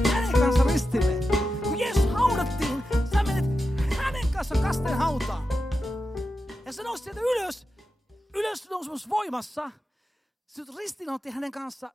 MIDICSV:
0, 0, Header, 1, 4, 480
1, 0, Start_track
1, 0, Tempo, 645161
1, 1463, Time_signature, 4, 2, 24, 8
1, 8746, End_track
2, 0, Start_track
2, 0, Title_t, "Grand piano"
2, 0, Program_c, 0, 0
2, 0, Note_on_c, 0, 58, 77
2, 0, Note_on_c, 0, 70, 100
2, 234, Note_off_c, 0, 58, 0
2, 250, Note_on_c, 0, 71, 99
2, 270, Note_on_c, 0, 59, 69
2, 271, Note_off_c, 0, 70, 0
2, 487, Note_on_c, 0, 68, 85
2, 490, Note_off_c, 0, 59, 0
2, 504, Note_off_c, 0, 71, 0
2, 506, Note_on_c, 0, 56, 74
2, 534, Note_off_c, 0, 68, 0
2, 552, Note_off_c, 0, 56, 0
2, 693, Note_on_c, 0, 65, 60
2, 724, Note_on_c, 0, 66, 81
2, 736, Note_off_c, 0, 65, 0
2, 744, Note_on_c, 0, 54, 66
2, 964, Note_on_c, 0, 68, 100
2, 967, Note_off_c, 0, 54, 0
2, 981, Note_off_c, 0, 66, 0
2, 984, Note_on_c, 0, 56, 75
2, 1195, Note_off_c, 0, 68, 0
2, 1207, Note_off_c, 0, 56, 0
2, 1207, Note_on_c, 0, 68, 88
2, 1232, Note_on_c, 0, 56, 68
2, 1445, Note_on_c, 0, 67, 83
2, 1451, Note_off_c, 0, 56, 0
2, 1459, Note_on_c, 0, 57, 55
2, 1462, Note_off_c, 0, 68, 0
2, 1462, Note_on_c, 0, 58, 50
2, 1468, Note_on_c, 0, 55, 66
2, 1469, Note_on_c, 0, 65, 55
2, 1501, Note_off_c, 0, 67, 0
2, 1521, Note_off_c, 0, 55, 0
2, 1674, Note_off_c, 0, 65, 0
2, 1685, Note_on_c, 0, 65, 86
2, 1706, Note_on_c, 0, 53, 68
2, 2144, Note_off_c, 0, 65, 0
2, 2155, Note_off_c, 0, 53, 0
2, 2162, Note_on_c, 0, 70, 83
2, 2177, Note_off_c, 0, 58, 0
2, 2188, Note_on_c, 0, 58, 62
2, 2199, Note_off_c, 0, 70, 0
2, 2226, Note_off_c, 0, 58, 0
2, 2317, Note_on_c, 0, 67, 72
2, 2340, Note_on_c, 0, 55, 61
2, 2391, Note_off_c, 0, 57, 0
2, 2418, Note_on_c, 0, 52, 54
2, 2423, Note_on_c, 0, 58, 47
2, 2425, Note_on_c, 0, 62, 62
2, 3102, Note_off_c, 0, 67, 0
2, 3113, Note_off_c, 0, 55, 0
2, 3351, Note_off_c, 0, 52, 0
2, 3353, Note_off_c, 0, 58, 0
2, 3354, Note_off_c, 0, 62, 0
2, 3365, Note_on_c, 0, 69, 88
2, 3374, Note_on_c, 0, 55, 48
2, 3376, Note_on_c, 0, 57, 70
2, 3382, Note_on_c, 0, 62, 57
2, 3605, Note_off_c, 0, 57, 0
2, 3609, Note_on_c, 0, 71, 96
2, 3621, Note_off_c, 0, 69, 0
2, 3628, Note_on_c, 0, 59, 72
2, 3725, Note_off_c, 0, 55, 0
2, 3730, Note_off_c, 0, 62, 0
2, 4076, Note_off_c, 0, 59, 0
2, 4092, Note_on_c, 0, 72, 90
2, 4110, Note_off_c, 0, 71, 0
2, 4111, Note_on_c, 0, 60, 69
2, 4328, Note_on_c, 0, 69, 86
2, 4330, Note_off_c, 0, 60, 0
2, 4344, Note_off_c, 0, 72, 0
2, 4345, Note_on_c, 0, 57, 74
2, 4567, Note_off_c, 0, 57, 0
2, 4572, Note_on_c, 0, 67, 100
2, 4583, Note_off_c, 0, 69, 0
2, 4584, Note_on_c, 0, 55, 63
2, 5028, Note_off_c, 0, 67, 0
2, 5034, Note_off_c, 0, 55, 0
2, 5049, Note_on_c, 0, 71, 84
2, 5066, Note_on_c, 0, 59, 64
2, 5288, Note_off_c, 0, 59, 0
2, 5290, Note_on_c, 0, 70, 80
2, 5293, Note_on_c, 0, 52, 51
2, 5297, Note_on_c, 0, 56, 49
2, 5300, Note_on_c, 0, 61, 58
2, 5303, Note_off_c, 0, 71, 0
2, 5304, Note_on_c, 0, 58, 68
2, 5754, Note_off_c, 0, 58, 0
2, 5776, Note_off_c, 0, 56, 0
2, 5778, Note_on_c, 0, 68, 69
2, 5787, Note_on_c, 0, 56, 54
2, 5791, Note_off_c, 0, 70, 0
2, 5832, Note_off_c, 0, 68, 0
2, 5840, Note_off_c, 0, 56, 0
2, 6020, Note_on_c, 0, 67, 73
2, 6030, Note_on_c, 0, 55, 59
2, 6228, Note_off_c, 0, 52, 0
2, 6232, Note_off_c, 0, 61, 0
2, 6252, Note_off_c, 0, 55, 0
2, 6258, Note_on_c, 0, 53, 52
2, 6263, Note_on_c, 0, 55, 48
2, 6268, Note_on_c, 0, 61, 56
2, 6951, Note_off_c, 0, 53, 0
2, 6951, Note_off_c, 0, 67, 0
2, 6953, Note_off_c, 0, 55, 0
2, 6956, Note_off_c, 0, 61, 0
2, 8746, End_track
3, 0, Start_track
3, 0, Title_t, "Upright bass"
3, 0, Program_c, 1, 32
3, 25, Note_on_c, 1, 34, 82
3, 480, Note_off_c, 1, 34, 0
3, 506, Note_on_c, 1, 35, 88
3, 960, Note_off_c, 1, 35, 0
3, 984, Note_on_c, 1, 39, 84
3, 1440, Note_off_c, 1, 39, 0
3, 1461, Note_on_c, 1, 31, 101
3, 1918, Note_off_c, 1, 31, 0
3, 1944, Note_on_c, 1, 34, 75
3, 2400, Note_off_c, 1, 34, 0
3, 2420, Note_on_c, 1, 36, 94
3, 2877, Note_off_c, 1, 36, 0
3, 2899, Note_on_c, 1, 28, 84
3, 3357, Note_off_c, 1, 28, 0
3, 3380, Note_on_c, 1, 29, 97
3, 3863, Note_off_c, 1, 29, 0
3, 3863, Note_on_c, 1, 31, 67
3, 4091, Note_off_c, 1, 31, 0
3, 4103, Note_on_c, 1, 33, 81
3, 4331, Note_off_c, 1, 33, 0
3, 4344, Note_on_c, 1, 35, 78
3, 4799, Note_off_c, 1, 35, 0
3, 4817, Note_on_c, 1, 33, 86
3, 5276, Note_off_c, 1, 33, 0
3, 5302, Note_on_c, 1, 34, 90
3, 5758, Note_off_c, 1, 34, 0
3, 5784, Note_on_c, 1, 32, 67
3, 6263, Note_off_c, 1, 32, 0
3, 6263, Note_on_c, 1, 39, 86
3, 6719, Note_off_c, 1, 39, 0
3, 6744, Note_on_c, 1, 38, 74
3, 7199, Note_off_c, 1, 38, 0
3, 8746, End_track
4, 0, Start_track
4, 0, Title_t, "Drums"
4, 25, Note_on_c, 9, 63, 45
4, 25, Note_on_c, 9, 82, 66
4, 34, Note_on_c, 9, 42, 100
4, 38, Note_on_c, 9, 37, 103
4, 100, Note_off_c, 9, 63, 0
4, 100, Note_off_c, 9, 82, 0
4, 108, Note_off_c, 9, 42, 0
4, 112, Note_off_c, 9, 37, 0
4, 187, Note_on_c, 9, 82, 49
4, 188, Note_on_c, 9, 42, 36
4, 259, Note_off_c, 9, 42, 0
4, 259, Note_on_c, 9, 42, 67
4, 261, Note_off_c, 9, 82, 0
4, 261, Note_on_c, 9, 64, 58
4, 261, Note_on_c, 9, 82, 42
4, 264, Note_on_c, 9, 36, 78
4, 334, Note_off_c, 9, 42, 0
4, 336, Note_off_c, 9, 64, 0
4, 336, Note_off_c, 9, 82, 0
4, 338, Note_off_c, 9, 36, 0
4, 415, Note_on_c, 9, 36, 102
4, 423, Note_on_c, 9, 42, 53
4, 425, Note_on_c, 9, 82, 35
4, 489, Note_off_c, 9, 36, 0
4, 498, Note_off_c, 9, 42, 0
4, 500, Note_off_c, 9, 82, 0
4, 501, Note_on_c, 9, 82, 63
4, 508, Note_on_c, 9, 42, 74
4, 576, Note_off_c, 9, 82, 0
4, 582, Note_off_c, 9, 42, 0
4, 659, Note_on_c, 9, 82, 44
4, 734, Note_off_c, 9, 82, 0
4, 742, Note_on_c, 9, 82, 44
4, 754, Note_on_c, 9, 36, 74
4, 754, Note_on_c, 9, 42, 73
4, 816, Note_off_c, 9, 82, 0
4, 828, Note_off_c, 9, 36, 0
4, 828, Note_off_c, 9, 42, 0
4, 896, Note_on_c, 9, 63, 52
4, 896, Note_on_c, 9, 82, 37
4, 905, Note_on_c, 9, 42, 45
4, 971, Note_off_c, 9, 63, 0
4, 971, Note_off_c, 9, 82, 0
4, 980, Note_off_c, 9, 42, 0
4, 981, Note_on_c, 9, 82, 61
4, 984, Note_on_c, 9, 42, 69
4, 991, Note_on_c, 9, 37, 105
4, 1056, Note_off_c, 9, 82, 0
4, 1058, Note_off_c, 9, 42, 0
4, 1065, Note_off_c, 9, 37, 0
4, 1141, Note_on_c, 9, 63, 53
4, 1141, Note_on_c, 9, 82, 41
4, 1216, Note_off_c, 9, 63, 0
4, 1216, Note_off_c, 9, 82, 0
4, 1220, Note_on_c, 9, 42, 62
4, 1223, Note_on_c, 9, 64, 56
4, 1223, Note_on_c, 9, 82, 37
4, 1295, Note_off_c, 9, 42, 0
4, 1298, Note_off_c, 9, 64, 0
4, 1298, Note_off_c, 9, 82, 0
4, 1382, Note_on_c, 9, 42, 51
4, 1385, Note_on_c, 9, 82, 42
4, 1456, Note_off_c, 9, 42, 0
4, 1459, Note_off_c, 9, 82, 0
4, 1461, Note_on_c, 9, 36, 112
4, 1464, Note_on_c, 9, 42, 80
4, 1466, Note_on_c, 9, 82, 63
4, 1535, Note_off_c, 9, 36, 0
4, 1539, Note_off_c, 9, 42, 0
4, 1541, Note_off_c, 9, 82, 0
4, 1619, Note_on_c, 9, 42, 36
4, 1621, Note_on_c, 9, 82, 43
4, 1693, Note_off_c, 9, 42, 0
4, 1695, Note_off_c, 9, 82, 0
4, 1709, Note_on_c, 9, 42, 76
4, 1713, Note_on_c, 9, 82, 41
4, 1784, Note_off_c, 9, 42, 0
4, 1787, Note_off_c, 9, 82, 0
4, 1858, Note_on_c, 9, 82, 47
4, 1860, Note_on_c, 9, 42, 50
4, 1932, Note_off_c, 9, 82, 0
4, 1934, Note_off_c, 9, 42, 0
4, 1947, Note_on_c, 9, 42, 86
4, 1947, Note_on_c, 9, 63, 47
4, 1947, Note_on_c, 9, 82, 59
4, 1951, Note_on_c, 9, 37, 96
4, 2021, Note_off_c, 9, 63, 0
4, 2021, Note_off_c, 9, 82, 0
4, 2022, Note_off_c, 9, 42, 0
4, 2026, Note_off_c, 9, 37, 0
4, 2104, Note_on_c, 9, 82, 48
4, 2173, Note_on_c, 9, 42, 66
4, 2178, Note_off_c, 9, 82, 0
4, 2181, Note_on_c, 9, 36, 82
4, 2185, Note_on_c, 9, 64, 60
4, 2185, Note_on_c, 9, 82, 44
4, 2247, Note_off_c, 9, 42, 0
4, 2255, Note_off_c, 9, 36, 0
4, 2259, Note_off_c, 9, 64, 0
4, 2259, Note_off_c, 9, 82, 0
4, 2333, Note_on_c, 9, 36, 100
4, 2339, Note_on_c, 9, 42, 53
4, 2346, Note_on_c, 9, 82, 33
4, 2407, Note_off_c, 9, 36, 0
4, 2414, Note_off_c, 9, 42, 0
4, 2421, Note_off_c, 9, 82, 0
4, 2422, Note_on_c, 9, 42, 78
4, 2424, Note_on_c, 9, 82, 64
4, 2497, Note_off_c, 9, 42, 0
4, 2498, Note_off_c, 9, 82, 0
4, 2583, Note_on_c, 9, 82, 38
4, 2657, Note_off_c, 9, 82, 0
4, 2659, Note_on_c, 9, 82, 41
4, 2669, Note_on_c, 9, 42, 71
4, 2733, Note_off_c, 9, 82, 0
4, 2743, Note_off_c, 9, 42, 0
4, 2809, Note_on_c, 9, 63, 45
4, 2809, Note_on_c, 9, 82, 36
4, 2815, Note_on_c, 9, 36, 90
4, 2821, Note_on_c, 9, 42, 44
4, 2883, Note_off_c, 9, 63, 0
4, 2883, Note_off_c, 9, 82, 0
4, 2889, Note_off_c, 9, 36, 0
4, 2895, Note_off_c, 9, 42, 0
4, 2897, Note_on_c, 9, 82, 60
4, 2905, Note_on_c, 9, 42, 68
4, 2913, Note_on_c, 9, 37, 91
4, 2971, Note_off_c, 9, 82, 0
4, 2980, Note_off_c, 9, 42, 0
4, 2987, Note_off_c, 9, 37, 0
4, 3056, Note_on_c, 9, 63, 54
4, 3056, Note_on_c, 9, 82, 41
4, 3130, Note_off_c, 9, 63, 0
4, 3130, Note_off_c, 9, 82, 0
4, 3140, Note_on_c, 9, 42, 59
4, 3140, Note_on_c, 9, 64, 48
4, 3140, Note_on_c, 9, 82, 36
4, 3145, Note_on_c, 9, 36, 82
4, 3214, Note_off_c, 9, 42, 0
4, 3214, Note_off_c, 9, 64, 0
4, 3214, Note_off_c, 9, 82, 0
4, 3219, Note_off_c, 9, 36, 0
4, 3299, Note_on_c, 9, 42, 50
4, 3302, Note_on_c, 9, 82, 40
4, 3374, Note_off_c, 9, 42, 0
4, 3376, Note_off_c, 9, 82, 0
4, 3381, Note_on_c, 9, 36, 109
4, 3384, Note_on_c, 9, 42, 82
4, 3456, Note_off_c, 9, 36, 0
4, 3458, Note_off_c, 9, 42, 0
4, 3629, Note_on_c, 9, 42, 78
4, 3703, Note_off_c, 9, 42, 0
4, 3777, Note_on_c, 9, 42, 47
4, 3852, Note_off_c, 9, 42, 0
4, 3869, Note_on_c, 9, 42, 88
4, 3873, Note_on_c, 9, 37, 109
4, 3944, Note_off_c, 9, 42, 0
4, 3948, Note_off_c, 9, 37, 0
4, 4095, Note_on_c, 9, 42, 60
4, 4102, Note_on_c, 9, 36, 81
4, 4169, Note_off_c, 9, 42, 0
4, 4177, Note_off_c, 9, 36, 0
4, 4253, Note_on_c, 9, 36, 95
4, 4261, Note_on_c, 9, 42, 51
4, 4328, Note_off_c, 9, 36, 0
4, 4335, Note_off_c, 9, 42, 0
4, 4341, Note_on_c, 9, 42, 70
4, 4416, Note_off_c, 9, 42, 0
4, 4589, Note_on_c, 9, 42, 65
4, 4592, Note_on_c, 9, 36, 84
4, 4664, Note_off_c, 9, 42, 0
4, 4666, Note_off_c, 9, 36, 0
4, 4742, Note_on_c, 9, 42, 41
4, 4816, Note_off_c, 9, 42, 0
4, 4825, Note_on_c, 9, 42, 75
4, 4832, Note_on_c, 9, 37, 97
4, 4900, Note_off_c, 9, 42, 0
4, 4907, Note_off_c, 9, 37, 0
4, 5061, Note_on_c, 9, 42, 59
4, 5135, Note_off_c, 9, 42, 0
4, 5221, Note_on_c, 9, 42, 52
4, 5295, Note_off_c, 9, 42, 0
4, 5301, Note_on_c, 9, 36, 99
4, 5303, Note_on_c, 9, 42, 89
4, 5376, Note_off_c, 9, 36, 0
4, 5377, Note_off_c, 9, 42, 0
4, 5551, Note_on_c, 9, 42, 81
4, 5626, Note_off_c, 9, 42, 0
4, 5703, Note_on_c, 9, 42, 44
4, 5777, Note_off_c, 9, 42, 0
4, 5790, Note_on_c, 9, 42, 85
4, 5794, Note_on_c, 9, 37, 103
4, 5864, Note_off_c, 9, 42, 0
4, 5868, Note_off_c, 9, 37, 0
4, 5945, Note_on_c, 9, 42, 31
4, 6019, Note_off_c, 9, 42, 0
4, 6020, Note_on_c, 9, 42, 52
4, 6023, Note_on_c, 9, 36, 74
4, 6094, Note_off_c, 9, 42, 0
4, 6098, Note_off_c, 9, 36, 0
4, 6174, Note_on_c, 9, 36, 91
4, 6180, Note_on_c, 9, 42, 53
4, 6248, Note_off_c, 9, 36, 0
4, 6254, Note_off_c, 9, 42, 0
4, 6266, Note_on_c, 9, 42, 73
4, 6340, Note_off_c, 9, 42, 0
4, 6430, Note_on_c, 9, 42, 25
4, 6505, Note_off_c, 9, 42, 0
4, 6509, Note_on_c, 9, 42, 59
4, 6584, Note_off_c, 9, 42, 0
4, 6666, Note_on_c, 9, 42, 44
4, 6740, Note_off_c, 9, 42, 0
4, 6747, Note_on_c, 9, 42, 64
4, 6754, Note_on_c, 9, 37, 89
4, 6821, Note_off_c, 9, 42, 0
4, 6828, Note_off_c, 9, 37, 0
4, 6980, Note_on_c, 9, 42, 57
4, 7054, Note_off_c, 9, 42, 0
4, 7144, Note_on_c, 9, 42, 47
4, 7218, Note_off_c, 9, 42, 0
4, 8746, End_track
0, 0, End_of_file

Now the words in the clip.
hänen kanssa ristille. Kun Jeesus haudattiin, sä menet hänen kanssa kasteen hautaan. Ja se nousi sieltä ylös, ylös nousemus voimassa. Sitten ristinautti hänen kanssa